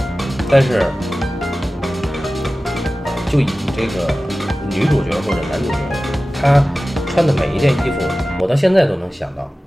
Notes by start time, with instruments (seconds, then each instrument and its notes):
0.02 steel pan F5
0.08 fingered electric bass F2
0.18 fingered electric bass C2, cross-stick, closed hi-hat, low conga
0.29 closed hi-hat, high conga
0.39 fingered electric bass F2, steel pan A#3 D4 F4, kick, closed hi-hat
0.49 cross-stick, high conga
0.59 fingered electric bass G2, closed hi-hat, low conga
0.70 closed hi-hat
0.80 steel pan D5 A#5, kick, cross-stick, closed hi-hat
1.00 fingered electric bass F2, steel pan A#3 D4 F4, closed hi-hat, low conga
1.11 cross-stick, closed hi-hat, high conga
1.21 steel pan A#4 G5, kick, closed hi-hat, high conga
1.31 steel pan A#3 D4 F4
1.41 fingered electric bass F2, steel pan G#4 F5, closed hi-hat
1.53 cross-stick, closed hi-hat, high conga
1.62 kick, closed hi-hat
1.72 fingered electric bass F2
1.82 fingered electric bass F2, steel pan G4 D#5, cross-stick, closed hi-hat, low conga
1.94 closed hi-hat, high conga
2.02 fingered electric bass D#2, steel pan A#3 D#4 G4, kick, closed hi-hat
2.14 cross-stick, high conga
2.24 fingered electric bass C2, steel pan G4 D#5, closed hi-hat, low conga
2.34 steel pan A#3 D#4 F4, closed hi-hat
2.45 kick, cross-stick, closed hi-hat
2.65 fingered electric bass A#1, steel pan G#4 F5, closed hi-hat
2.74 steel pan A#3 D#4 G4, cross-stick, closed hi-hat, high conga
2.85 steel pan A#4 G5, kick, closed hi-hat, high conga
3.05 fingered electric bass A#1, steel pan D5 A#5, closed hi-hat
3.16 cross-stick, closed hi-hat, high conga
3.27 kick, closed hi-hat
3.37 fingered electric bass D#2
3.46 fingered electric bass G2, cross-stick, closed hi-hat, low conga
3.58 closed hi-hat, high conga
3.68 fingered electric bass C2, steel pan C4 D#4 G4, kick, closed hi-hat, low conga
3.78 cross-stick, high conga
3.88 fingered electric bass A#1, closed hi-hat, low conga
3.99 closed hi-hat
4.08 steel pan G4 D#5, kick, cross-stick, closed hi-hat
4.28 fingered electric bass G2, steel pan C4 D#4 G4, closed hi-hat, low conga
4.40 cross-stick, closed hi-hat, high conga
4.48 steel pan A#4 G5, kick, closed hi-hat, high conga
4.60 steel pan C4 D#4 G4
4.70 fingered electric bass G2, closed hi-hat
4.81 cross-stick, closed hi-hat, high conga
4.87 steel pan A#4 G5, kick, closed hi-hat
5.00 fingered electric bass C2
5.10 fingered electric bass G2, cross-stick, closed hi-hat, low conga
5.21 closed hi-hat, high conga
5.29 fingered electric bass F2, steel pan C4 F4 G#4 F5 C6, kick, closed hi-hat, low conga
5.42 cross-stick, high conga
5.51 fingered electric bass D2, closed hi-hat, low conga
5.63 steel pan C4 F4 G#4, closed hi-hat
5.70 steel pan F5 A#5, kick, cross-stick, closed hi-hat
5.91 fingered electric bass C2, steel pan C5 G#5, closed hi-hat, low conga
6.04 steel pan C4 F4 G#4, cross-stick, closed hi-hat, high conga
6.14 kick, closed hi-hat, high conga
6.34 fingered electric bass C2, closed hi-hat
6.45 cross-stick, closed hi-hat, high conga
6.55 kick, closed hi-hat
6.65 fingered electric bass F2
6.75 fingered electric bass C2, cross-stick, closed hi-hat, low conga
6.86 closed hi-hat, high conga
6.96 fingered electric bass F2, steel pan D4 F4 A#4, kick, closed hi-hat
7.06 cross-stick, high conga
7.16 fingered electric bass G2, closed hi-hat, low conga
7.28 closed hi-hat
7.37 steel pan F4 D5, kick, cross-stick, closed hi-hat
7.57 fingered electric bass F2, steel pan D4 F4 A#4, closed hi-hat
7.68 cross-stick, closed hi-hat, high conga
7.77 steel pan A#4 F5, kick, closed hi-hat, high conga
7.87 steel pan D4 F4 A#4 F5
7.95 steel pan F5
7.99 fingered electric bass F2, closed hi-hat
8.03 steel pan F5
8.09 steel pan F5, cross-stick, closed hi-hat, high conga
8.17 steel pan F5, kick, closed hi-hat
8.25 steel pan F5
8.29 fingered electric bass F2